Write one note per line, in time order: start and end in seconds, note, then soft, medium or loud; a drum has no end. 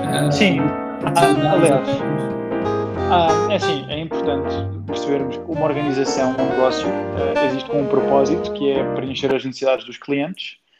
0.03 0.14 B1 medium
0.03 0.53 A3 medium
0.03 0.53 B3 medium
0.03 0.53 C#4 medium
0.03 0.53 D#4 medium
0.03 0.54 F#4 medium
0.14 0.25 A1 medium
0.25 0.35 F#1 medium
0.36 0.67 F#2 medium
0.57 0.99 A3 medium
0.57 0.99 B3 medium
0.57 0.99 C#4 medium
0.57 0.99 D#4 medium
0.57 1.00 A4 medium
0.68 1.00 D#2 medium
1.01 1.32 C#2 medium
1.01 1.50 G#3 medium
1.01 1.50 C4 medium
1.01 1.50 C#4 medium
1.01 1.50 D#4 medium
1.01 1.50 F4 medium
1.22 1.37 G4 loud
1.33 1.64 C2 medium
1.33 1.69 D#4 medium
1.54 1.96 G#3 medium
1.54 1.96 C4 medium
1.54 1.96 C#4 medium
1.54 1.96 D#4 medium
1.54 1.97 G#4 medium
1.65 1.97 D#2 medium
1.65 1.87 C4 medium
1.87 1.94 C#4 medium
1.97 2.29 C2 medium
1.97 2.46 G#3 medium
1.97 2.47 A#3 medium
1.97 2.47 C4 medium
1.97 2.47 E4 medium
1.97 2.47 G4 medium
2.30 2.61 A#1 medium
2.50 2.92 G#3 medium
2.50 2.93 A#3 medium
2.50 2.92 C4 medium
2.50 2.93 E4 medium
2.50 2.93 G4 medium
2.62 2.93 G#1 medium
2.62 2.82 G#4 medium
2.85 2.99 E4 medium
2.94 3.26 F1 medium
2.94 3.13 G#3 medium
2.94 3.13 C4 medium
2.94 3.13 D#4 medium
2.94 3.13 F4 medium
2.94 3.13 G4 medium
2.94 3.16 G4 medium
3.27 3.58 G#1 medium
3.27 3.45 G#3 medium
3.27 3.45 C4 medium
3.27 3.45 D#4 medium
3.27 3.45 F4 medium
3.27 3.46 G#4 loud
3.27 3.45 A#4 medium
3.48 3.54 D#4 soft
3.60 3.91 C2 medium
3.60 3.73 G4 medium
3.91 4.23 D#2 medium
4.11 4.41 A#3 medium
4.11 4.42 C#4 medium
4.11 4.42 D#4 medium
4.11 4.42 F4 medium
4.11 4.42 G4 medium
4.23 4.55 F2 medium
4.44 4.55 A#3 medium
4.44 4.55 C#4 medium
4.44 4.55 D#4 medium
4.44 4.55 F4 medium
4.44 4.55 G4 medium
4.56 4.87 G2 medium
4.88 5.19 D#2 medium
4.88 5.37 A#3 medium
4.88 5.37 D4 medium
4.88 5.37 D#4 medium
4.88 5.37 F4 medium
4.88 5.37 G4 medium
5.20 5.51 F2 medium
5.52 5.84 C2 medium
5.52 5.76 D4 medium
5.74 5.89 F4 medium
5.84 6.16 D2 medium
5.84 6.06 F#4 medium
6.05 6.21 A3 medium
6.05 6.16 A#3 medium
6.05 6.17 C4 medium
6.05 6.17 D4 medium
6.05 6.17 F#4 medium
6.05 6.17 A4 medium
6.17 6.48 A#1 medium
6.17 6.38 C4 medium
6.38 6.80 A#3 medium
6.38 6.80 C4 medium
6.38 6.80 D4 medium
6.38 6.52 E4 medium
6.38 6.80 F#4 medium
6.38 6.80 C5 medium
6.48 6.80 D2 medium
6.48 6.72 F#4 medium
6.70 6.86 D#4 medium
6.81 7.12 G2 medium
6.81 7.31 G3 medium
6.81 7.31 A#3 medium
6.81 7.31 D4 medium
6.81 7.31 F4 medium
6.81 7.31 G4 medium
6.85 7.03 D4 medium
7.04 7.19 F3 soft
7.13 7.32 F2 medium
7.17 7.34 A#3 medium
7.34 7.51 D4 loud
7.34 muted upright bass stroke soft
7.46 7.78 D2 medium
7.46 7.68 C4 medium
7.68 7.83 A#3 medium
7.78 8.10 C#2 medium
7.78 8.77 G#3 medium
7.98 8.41 G#3 medium
7.98 8.41 A#3 medium
7.98 8.41 B3 medium
7.98 8.41 D#4 medium
7.98 8.41 F4 medium
8.11 8.42 F2 medium
8.43 8.74 D#2 medium
8.75 9.06 C2 medium
8.75 8.94 G3 medium
8.75 8.94 A#3 medium
8.75 8.94 D4 medium
8.75 8.94 D#4 medium
8.75 8.94 F4 medium
9.06 9.18 D2 medium
9.18 9.28 C2 soft